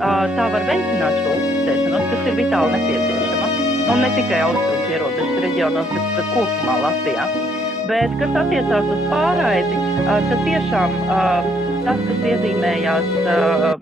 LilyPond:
<<
  \new Staff \with { instrumentName = "Violin section" } { \time 3/4 \key cis \dorian \tempo 4 = 92 cis''2.~ | cis''4 dis''2~ | dis''4 cis''8 b'4. | dis''2~ dis''8 r8 |
gis'2.~ | gis'2. | b'2. | }
  \new Staff \with { instrumentName = "Felt piano" } { \time 3/4 \key cis \dorian << { fis''4 ais''2 | gis''4 fis''8 dis''16 e''16 dis''4 | gis''4 b''4 ais''4 | ais''4 gis''4 r4 |
r8 eis''4. dis''4 | cis''2 eis''4 | r8 dis''4. cis''4 | } \\ { fis,4 <ais dis' cis''>4 <ais dis' cis''>4 | fis,4 <ais dis' cis''>4 <ais dis' cis''>4 | gis,4 <b dis' b'>4 <b dis' b'>4 | gis,4 <b dis' b'>4 <b dis' b'>4 |
\tuplet 3/2 { cis,8 cis'8 eis'8 gis'8 cis''8 eis''8 cis''8 gis'8 cis'8 } | \tuplet 3/2 { cis,8 gis,8 eis'8 gis'8 cis''8 eis''8 cis''8 gis'8 cis'8 } | \tuplet 3/2 { gis,8 b8 fis'8 gis'8 b'8 fis''8 b'8 gis'8 b8 } | } >> }
  \new Staff \with { instrumentName = "Cello" } { \time 3/4 \key cis \dorian fis'2 cis'4 | dis'8 cis'8 ais4 dis'8 cis'8 | b2 cis'4 | dis'2~ dis'8 r8 |
eis2.~ | eis2. | fis2. | }
>>